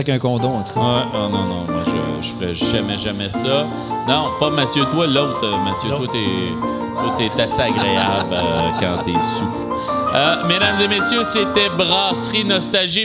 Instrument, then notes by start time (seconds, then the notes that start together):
upright piano
0.39 G3 G4 G5
0.76 A3 A4 A5
0.94 A#3 A#4 A#5
1.14 C4 C5 C6
1.32 A#3 A#4 A#5
1.68 D4 D5 D6
1.86 A#2 F3 D4 F4
2.61 A#2 F3 D4 F4
3.34 A#2 F4 F5
3.52 G4 G5
3.71 F3 D4 F4
3.90 A4 A5
4.06 F2 A#4 A#5
4.25 C5 C6
4.43 F3 D4 F4 D5 D6
4.62 A#4 A#5
4.80 C3 D#5 D#6
5.16 F3 A3 F4 D5 D6
5.35 C5 C6
5.52 F2 A4 A5
5.71 C5 C6
5.90 F3 A3 F4
6.08 A#4 A#5
6.26 A#2
6.62 F3 A#3 D4 C5 C6
6.81 A#4 A#5
6.98 F2 C5 C6
7.15 A#4 A#5
7.34 F3 A#3 D4
7.51 A4 A5
7.69 A#2 A#4 A#5
7.88 A4 A5
8.06 E3 G3 C#4 A#4 A#5
8.42 A#2 A#4 A#5
8.60 A4 A5
8.79 E3 G3 C#4
8.97 A#4 A#5
9.15 A#2 A4 A5
9.34 A#4 A#5
9.53 F3 A#3 D4
9.70 C5 C6
9.88 F2 D5 D6
10.06 D#5 D#6
10.24 F3 A#3 D4 F5 F6
10.43 D5 D6
10.61 G2 G5 G6
10.99 G3 A#3 D4 F5 F6
11.18 D#5 D#6
11.36 F2 D5 D6
11.54 C5 C6
11.72 A3 C4 F4
11.91 A4 A5
12.10 A#2 A#4 A#5
12.47 A#3 D4 F4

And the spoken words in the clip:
avec un condom, en tout cas. Ouais, ah non, non, moi, je, je ferais jamais, jamais ça. Non, pas Mathieu, toi, l'autre. euh, Mathieu, toi, t'es, toi, t'es assez agréable euh, quand t'es sous. Euh, mesdames et messieurs, c'était Brasserie Nostalgie.